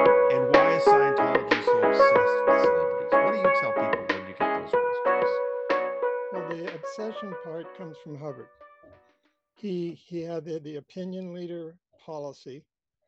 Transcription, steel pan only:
0, 0, Header, 1, 2, 480
1, 0, Start_track
1, 0, Tempo, 645161
1, 1603, Time_signature, 4, 2, 24, 8
1, 8394, End_track
2, 0, Start_track
2, 0, Title_t, "Steel pan"
2, 0, Program_c, 0, 114
2, 44, Note_on_c, 0, 71, 74
2, 137, Note_off_c, 0, 71, 0
2, 404, Note_on_c, 0, 73, 75
2, 497, Note_off_c, 0, 73, 0
2, 644, Note_on_c, 0, 68, 102
2, 982, Note_off_c, 0, 68, 0
2, 1245, Note_on_c, 0, 71, 72
2, 1338, Note_off_c, 0, 71, 0
2, 1483, Note_on_c, 0, 73, 81
2, 1576, Note_off_c, 0, 73, 0
2, 1603, Note_on_c, 0, 71, 107
2, 1697, Note_off_c, 0, 71, 0
2, 1843, Note_on_c, 0, 73, 69
2, 1937, Note_off_c, 0, 73, 0
2, 1963, Note_on_c, 0, 71, 77
2, 2057, Note_off_c, 0, 71, 0
2, 2324, Note_on_c, 0, 73, 73
2, 2418, Note_off_c, 0, 73, 0
2, 2564, Note_on_c, 0, 73, 98
2, 2902, Note_off_c, 0, 73, 0
2, 3522, Note_on_c, 0, 71, 107
2, 3616, Note_off_c, 0, 71, 0
2, 3763, Note_on_c, 0, 73, 76
2, 3857, Note_off_c, 0, 73, 0
2, 3883, Note_on_c, 0, 71, 72
2, 3977, Note_off_c, 0, 71, 0
2, 4241, Note_on_c, 0, 73, 77
2, 4336, Note_off_c, 0, 73, 0
2, 4482, Note_on_c, 0, 71, 97
2, 4821, Note_off_c, 0, 71, 0
2, 5083, Note_on_c, 0, 73, 73
2, 5177, Note_off_c, 0, 73, 0
2, 5323, Note_on_c, 0, 74, 80
2, 5417, Note_off_c, 0, 74, 0
2, 5443, Note_on_c, 0, 71, 104
2, 5537, Note_off_c, 0, 71, 0
2, 5684, Note_on_c, 0, 73, 62
2, 5778, Note_off_c, 0, 73, 0
2, 5804, Note_on_c, 0, 71, 79
2, 5897, Note_off_c, 0, 71, 0
2, 6163, Note_on_c, 0, 74, 74
2, 6257, Note_off_c, 0, 74, 0
2, 6403, Note_on_c, 0, 74, 96
2, 6742, Note_off_c, 0, 74, 0
2, 8394, End_track
0, 0, End_of_file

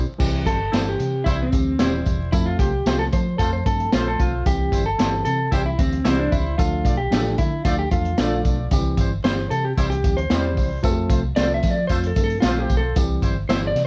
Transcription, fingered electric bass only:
0, 0, Header, 1, 2, 480
1, 0, Start_track
1, 0, Key_signature, 0, "major"
1, 0, Tempo, 531444
1, 182, Time_signature, 4, 2, 24, 8
1, 12521, End_track
2, 0, Start_track
2, 0, Title_t, "Fingered electric bass"
2, 0, Program_c, 0, 33
2, 178, Note_on_c, 0, 36, 101
2, 377, Note_off_c, 0, 36, 0
2, 418, Note_on_c, 0, 31, 82
2, 617, Note_off_c, 0, 31, 0
2, 663, Note_on_c, 0, 31, 85
2, 860, Note_off_c, 0, 31, 0
2, 900, Note_on_c, 0, 48, 85
2, 1099, Note_off_c, 0, 48, 0
2, 1140, Note_on_c, 0, 36, 88
2, 1339, Note_off_c, 0, 36, 0
2, 1382, Note_on_c, 0, 38, 84
2, 1581, Note_off_c, 0, 38, 0
2, 1623, Note_on_c, 0, 27, 84
2, 1822, Note_off_c, 0, 27, 0
2, 1865, Note_on_c, 0, 28, 85
2, 2063, Note_off_c, 0, 28, 0
2, 2103, Note_on_c, 0, 41, 89
2, 2303, Note_off_c, 0, 41, 0
2, 2340, Note_on_c, 0, 36, 77
2, 2541, Note_off_c, 0, 36, 0
2, 2581, Note_on_c, 0, 36, 83
2, 2782, Note_off_c, 0, 36, 0
2, 2829, Note_on_c, 0, 53, 91
2, 3026, Note_off_c, 0, 53, 0
2, 3062, Note_on_c, 0, 41, 92
2, 3263, Note_off_c, 0, 41, 0
2, 3305, Note_on_c, 0, 43, 94
2, 3505, Note_off_c, 0, 43, 0
2, 3552, Note_on_c, 0, 34, 96
2, 3749, Note_off_c, 0, 34, 0
2, 3789, Note_on_c, 0, 35, 96
2, 3988, Note_off_c, 0, 35, 0
2, 4028, Note_on_c, 0, 36, 93
2, 4227, Note_off_c, 0, 36, 0
2, 4265, Note_on_c, 0, 31, 93
2, 4465, Note_off_c, 0, 31, 0
2, 4516, Note_on_c, 0, 31, 86
2, 4712, Note_off_c, 0, 31, 0
2, 4753, Note_on_c, 0, 48, 90
2, 4950, Note_off_c, 0, 48, 0
2, 4986, Note_on_c, 0, 36, 91
2, 5186, Note_off_c, 0, 36, 0
2, 5229, Note_on_c, 0, 38, 84
2, 5428, Note_off_c, 0, 38, 0
2, 5469, Note_on_c, 0, 36, 96
2, 5667, Note_off_c, 0, 36, 0
2, 5711, Note_on_c, 0, 37, 87
2, 5909, Note_off_c, 0, 37, 0
2, 5953, Note_on_c, 0, 38, 104
2, 6150, Note_off_c, 0, 38, 0
2, 6186, Note_on_c, 0, 35, 79
2, 6386, Note_off_c, 0, 35, 0
2, 6429, Note_on_c, 0, 33, 74
2, 6627, Note_off_c, 0, 33, 0
2, 6673, Note_on_c, 0, 50, 84
2, 6870, Note_off_c, 0, 50, 0
2, 6907, Note_on_c, 0, 38, 81
2, 7106, Note_off_c, 0, 38, 0
2, 7152, Note_on_c, 0, 40, 82
2, 7349, Note_off_c, 0, 40, 0
2, 7388, Note_on_c, 0, 34, 98
2, 7586, Note_off_c, 0, 34, 0
2, 7632, Note_on_c, 0, 35, 98
2, 7829, Note_off_c, 0, 35, 0
2, 7868, Note_on_c, 0, 36, 97
2, 8067, Note_off_c, 0, 36, 0
2, 8104, Note_on_c, 0, 31, 83
2, 8303, Note_off_c, 0, 31, 0
2, 8347, Note_on_c, 0, 31, 72
2, 8545, Note_off_c, 0, 31, 0
2, 8587, Note_on_c, 0, 48, 91
2, 8786, Note_off_c, 0, 48, 0
2, 8828, Note_on_c, 0, 36, 86
2, 9070, Note_off_c, 0, 36, 0
2, 9070, Note_on_c, 0, 38, 82
2, 9267, Note_off_c, 0, 38, 0
2, 9311, Note_on_c, 0, 40, 95
2, 9551, Note_off_c, 0, 40, 0
2, 9551, Note_on_c, 0, 36, 93
2, 9747, Note_off_c, 0, 36, 0
2, 9786, Note_on_c, 0, 41, 90
2, 9984, Note_off_c, 0, 41, 0
2, 10024, Note_on_c, 0, 36, 84
2, 10223, Note_off_c, 0, 36, 0
2, 10268, Note_on_c, 0, 36, 86
2, 10465, Note_off_c, 0, 36, 0
2, 10510, Note_on_c, 0, 53, 102
2, 10706, Note_off_c, 0, 53, 0
2, 10745, Note_on_c, 0, 41, 88
2, 10943, Note_off_c, 0, 41, 0
2, 10986, Note_on_c, 0, 43, 84
2, 11184, Note_off_c, 0, 43, 0
2, 11231, Note_on_c, 0, 34, 99
2, 11427, Note_off_c, 0, 34, 0
2, 11472, Note_on_c, 0, 35, 92
2, 11667, Note_off_c, 0, 35, 0
2, 11710, Note_on_c, 0, 36, 103
2, 11906, Note_off_c, 0, 36, 0
2, 11943, Note_on_c, 0, 31, 100
2, 12141, Note_off_c, 0, 31, 0
2, 12182, Note_on_c, 0, 31, 90
2, 12381, Note_off_c, 0, 31, 0
2, 12419, Note_on_c, 0, 48, 93
2, 12521, Note_off_c, 0, 48, 0
2, 12521, End_track
0, 0, End_of_file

